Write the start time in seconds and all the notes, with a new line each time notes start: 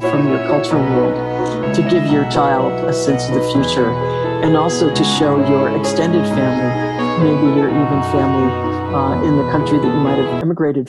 Already playing: A#2 E4 F#4 C#5 E5
0.03 E4 F#4 C#5
0.15 D#4
0.25 C#4 C#5 E5
0.48 E4 F#4 C#5
0.71 B1 B3 B4 D#5
0.94 D#4 F#4 B4
1.05 C#4
1.15 B3 B4 D#5
1.38 D#4 F#4 B4
1.50 A3
1.61 C#2 G#3 C#5 E5
1.85 E4 D#5 E5
1.98 E3
2.09 B1 G#3 E5 F#5
2.34 E4 F#4 B4
2.58 F#3 E5 F#5
2.82 E4 F#4 B4
3.07 B1 D#5 F#5
3.31 D#4 F#4 B4
3.55 E2 G#4
3.78 B2 F#4
4.01 G#3 G#4 B4
4.24 E4 A4
4.46 B3 G#4 B4
4.69 B2
4.92 C#2 C#4 F#4
5.15 G#2
5.38 E4 G#4 C#5
5.61 E4 A4
5.84 G#4 C#5
6.08 G#2 D#5
6.31 B1 D#4 G#4
6.53 B2
6.75 B3 D#4 G#4
6.98 B3 C#5
7.21 A1 C#4 E4 B4
7.45 E4 A4
7.57 A4
7.68 B1 D#4 F#4
7.91 F#2
8.15 D#4 F#4
8.39 B3
8.64 D#4 F#4
8.89 F#2 B4
9.12 E2
9.36 B2
9.60 G#3 B3 E4 G#4
9.83 B3 A4
10.06 G#3 E4 G#4
10.29 B2 E4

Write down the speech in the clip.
from your cultural world to give your child a sense of the future and also to show your extended family maybe your even family uh, in the country that you might have immigrated